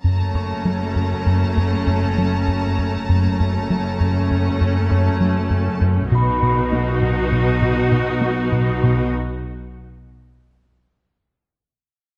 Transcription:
<<
  \new Staff \with { instrumentName = "Harp" } { \time 5/4 \key b \minor \tempo 4 = 99 r8 cis'''1~ cis'''8~ | cis'''2. <cis'' cis'''>2 | b''1~ b''4~ | b''1~ b''4 | }
  \new Staff \with { instrumentName = "Violin section" } { \time 5/4 \key b \minor << { ais''1~ ais''4~ | ais''2.~ ais''8 r4. | r1 r4 | r1 r4 | } \\ { a''1~ a''4~ | a''1~ a''8 r8 | r1 r4 | r1 r4 | } >> }
  \new Staff \with { instrumentName = "Viola section" } { \time 5/4 \key b \minor <a cis'>1~ <a cis'>4 | <a cis'>1~ <a cis'>4 | <dis' fis'>1~ <dis' fis'>4 | r1 r4 | }
  \new Staff \with { instrumentName = "Analog synth bass" } { \clef bass \time 5/4 \key b \minor fis,8 fis,8 fis8 fis,8 fis,8 fis,8 fis,8 fis8 fis,8 fis,8 | fis,8 fis,8 fis8 fis,8 fis,8 fis,8 fis,8 fis8 fis,8 fis,8 | b,8 b,8 b8 b,8 b,8 b,8 b,8 b8 b,8 b,8 | r1 r4 | }
  \new Staff \with { instrumentName = "Cello section" } { \clef bass \time 5/4 \key b \minor fis,1~ fis,4 | fis,1~ fis,4 | b,1~ b,4 | r1 r4 | }
  \new Staff \with { instrumentName = "Double bass section" } { \clef bass \time 5/4 \key b \minor fis,,1~ fis,,4 | fis,,1~ fis,,4 | b,,1~ b,,4 | r1 r4 | }
>>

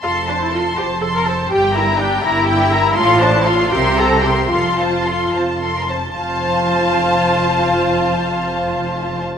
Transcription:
<<
  \new Staff \with { instrumentName = "Violin section" } { \time 6/8 \key f \major \tempo 4. = 74 c'''8 a''8 c'''8 a''8 c'''8 a''8 | g''8 bes''8 g''8 bes''8 g''8 bes''8 | c'''8 a''8 c'''8 c'''8 bes''8 c'''8 | c'''8 a''8 c'''8 a''8 c'''8 a''8 |
a''2.~ | a''2. | }
  \new Staff \with { instrumentName = "Violin section" } { \time 6/8 \key f \major <a' a''>8 <c'' c'''>8 <a' a''>8 <c'' c'''>8 <a' a''>8 <c'' c'''>8 | <g' g''>8 <bes' e''>8 <g' g''>8 <bes' e''>8 <g' g''>8 <bes' e''>8 | <a' f''>8 <c'' a''>8 <a' f''>8 <bes' e''>8 <c'' g''>8 <bes' e''>8 | <a' f''>8 <c'' a''>8 <a' f''>8 c''8 a'16 bes'16 c''8 |
<c'' f''>2.~ | <c'' f''>2. | }
  \new Staff \with { instrumentName = "Viola section" } { \time 6/8 \key f \major f'8 d'16 e'16 f'8 g'8 a'16 bes'16 a'8 | g'8 e'8 d'8 e'4. | f'8 d'16 e'16 f'8 g'8 a'8 g'8 | f'2~ f'8 r8 |
f'2.~ | f'2. | }
  \new Staff \with { instrumentName = "Cello section" } { \clef bass \time 6/8 \key f \major f,4. f,4. | g,4. g,4. | a,4. c4. | f,4. f,4. |
f,2.~ | f,2. | }
  \new Staff \with { instrumentName = "Double bass section" } { \clef bass \time 6/8 \key f \major f,,4. f,,4. | g,,4. g,,4. | a,,4. c,4. | f,,4. f,,4. |
f,,2.~ | f,,2. | }
>>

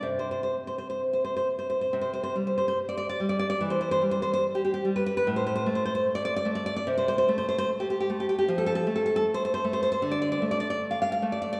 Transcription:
\new Staff \with { instrumentName = "Nylon-string guitar" } { \time 2/4 \key c \major \tempo 4 = 73 << { r32 c''32 c''32 c''32 r32 c''32 c''32 c''32 r32 c''32 c''32 c''32 r32 c''32 c''32 c''32 | r32 c''32 c''32 c''32 r32 c''32 c''32 c''32 r32 d''32 d''32 d''32 r32 d''32 d''32 d''32 | r32 c''32 c''32 c''32 r32 c''32 c''32 c''32 r32 g'32 g'32 g'32 r32 b'32 b'32 b'32 | r32 c''32 c''32 c''32 r32 c''32 c''32 c''32 r32 d''32 d''32 d''32 r32 d''32 d''32 d''32 |
r32 c''32 c''32 c''32 r32 c''32 c''32 c''32 r32 g'32 g'32 g'32 r32 g'32 g'32 g'32 | \key d \dorian r32 a'32 a'32 a'32 r32 a'32 a'32 a'32 r32 c''32 c''32 c''32 r32 c''32 c''32 c''32 | r32 d''32 d''32 d''32 r32 d''32 d''32 d''32 r32 f''32 f''32 f''32 r32 d''32 d''32 d''32 | } \\ { c2 | c8 g4 g8 | e8 g4 g8 | a,8 a4 a8 |
c8 a4 a8 | f8 a4 a8 | d8 a4 a8 | } >> }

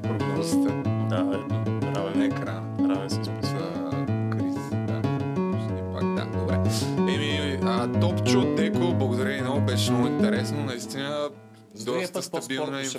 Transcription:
\new Staff \with { instrumentName = "Nylon-string guitar" } { \clef bass \time 4/4 \key a \major \tempo 4 = 93 a,16 cis16 e16 cis'16 cis16 a,8 cis'16 cis16 a,16 a,16 cis16 e16 cis'16 cis16 a,16~ | a,16 cis'16 cis16 a,16 a,16 cis16 e16 cis'16 cis16 a,8 cis'16 cis16 a,16 a,16 cis16 | cis16 fis16 a,16 fis,8 fis16 a,16 fis,16 fis,16 a,16 cis16 fis16 a,16 fis,8 fis16 | b,16 gis,16 gis,16 b,16 d16 gis16 b,16 gis,8 gis16 b,16 gis,16 gis,16 b,16 d16 gis16 |
a,8 r2. r8 | }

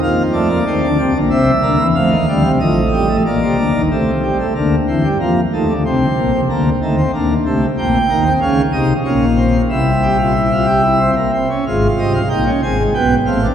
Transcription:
<<
  \new Staff \with { instrumentName = "Pipe organ" } { \time 3/4 \key c \minor \tempo 4 = 93 << { f''8 d''4. e''4 | f''4 ees''4 d''4 | r2. | r2. |
\key f \minor g''4 f''8 ees''8 f''4 | e''2~ e''8 r8 | f''8 ees''16 f''16 g''8 aes''8 g''8 f''8 | } \\ { bes8 a16 bes16 c'8 d'8 c'8 bes8 | a8 g8 f8 g16 a16 bes4 | a8 g16 a16 bes8 c'8 bes8 a8 | c'4 bes8 a16 c'16 bes8 a8 |
c'8 bes16 c'16 des'8 ees'8 des'8 c'8 | e'8 g'16 f'16 e'16 f'16 g'16 e'16 c'16 bes16 c'16 des'16 | f'4 ees'16 des'16 c'16 aes16 b8 c'16 d'16 | } >> }
  \new Staff \with { instrumentName = "Pipe organ" } { \clef bass \time 3/4 \key c \minor <f, f>4 <ees, ees>16 <d, d>16 <c, c>16 <bes,, bes,>16 <c, c>8 <d, d>16 <e, e>16 | <f, f>16 <ees, ees>16 <d, d>16 <c, c>16 <a,, a,>4 <bes,, bes,>16 <c, c>16 <d, d>16 <ees, ees>16 | <c, c>4 <d, d>8 <e, e>16 <g, g>16 <f, f>8 <ees, ees>16 <d, d>16 | <c, c>8 <bes,, bes,>16 <c, c>16 <d, d>8 <ees, ees>8 <d, d>8 <c, c>8 |
\key f \minor <bes,, bes,>8 <ees, ees>8 <des, des>8 <c, c>8 <bes,, bes,>4 | <c, c>2~ <c, c>8 r8 | <aes,, aes,>8 <c, c>8 <bes,, bes,>8 <aes,, aes,>8 <b,, b,>8 <a,, a,>8 | }
>>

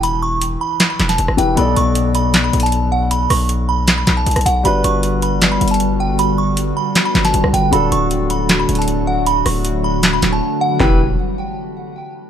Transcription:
<<
  \new Staff \with { instrumentName = "Synth bell" } { \time 4/4 \key e \dorian \tempo 4 = 156 b''8 cis'''4 b''8. b''8 a''8. g''8 | b''8 cis'''4 b''8. b''8 a''8. fis''8 | b''8 cis'''4 b''8. b''8 a''8. fis''8 | b''8 cis'''4 b''8. b''8 a''8. g''8 |
b''8 cis'''4 b''8. b''8 a''8. g''8 | b''8 cis'''4 b''8. b''8 a''8. fis''8 | b''8 cis'''4 b''8. b''8 a''8. fis''8 | g''8 r2. r8 | }
  \new Staff \with { instrumentName = "Grand piano" } { \time 4/4 \key e \dorian <e e' g' b'>2.~ <e e' g' b'>8 <e e' g' b'>8 | <b, b a' d''>1~ | <b, b a' d''>1 | <g d' fis' b'>1~ |
<g d' fis' b'>1 | <d d' fis' a'>1~ | <d d' fis' a'>1 | <e e' g' b'>8 r2. r8 | }
  \new Staff \with { instrumentName = "Ambient pad" } { \time 4/4 \key e \dorian << { r1 | r1 | r1 | <g b fis'>1~ |
<g b fis'>1 | <fis a fis'>1~ | <fis a fis'>1 | r1 | } \\ { r1 | r1 | r1 | d1~ |
d1~ | d1~ | d1 | r1 | } >> }
  \new Staff \with { instrumentName = "808-style bass" } { \clef bass \time 4/4 \key e \dorian e,,4. r4 e,,8 e,,16 g,,16 e,,8 | b,,8 b,,2 b,,4.~ | b,,8 b,,2 b,,8 b,,16 b,,16 b,,8 | g,,8 g,,2 g,,4.~ |
g,,4. r4 g,,8 g,,16 b,,16 g,,8 | d,,8 d,,2 d,,4.~ | d,,8 d,,2 d,,8 r4 | e,,4 r2. | }
  \new DrumStaff \with { instrumentName = "Drums" } \drummode { \time 4/4 hh4 hh4 <hc hh sn>8 <hc hh sn>16 <hh sn>16 hh16 ss16 hh8 | hh8 hh8 hh8 hh8 \tuplet 3/2 { <hc hh sn>16 r16 r16 hh16 hh16 hh16 } hh4 | hh8 <hho ss>8 hh4 <hc hh sn>8 <hc hh sn>8 hh32 hh32 <hh ss>32 hh32 hh8 | hh8 hh8 hh8 hh8 \tuplet 3/2 { <hc hh sn>16 r16 r16 hh16 hh16 hh16 } hh4 |
hh4 hh4 <hc hh sn>8 <hc hh sn>16 <hh sn>16 hh16 ss16 hh8 | hh8 hh8 hh8 hh8 \tuplet 3/2 { <hc hh sn>16 r16 r16 hh16 hh16 hh16 } hh4 | hh8 <hho ss>8 hh4 <hc hh sn>8 <hc hh sn>8 r4 | <hc bd>4 r4 r4 r4 | }
>>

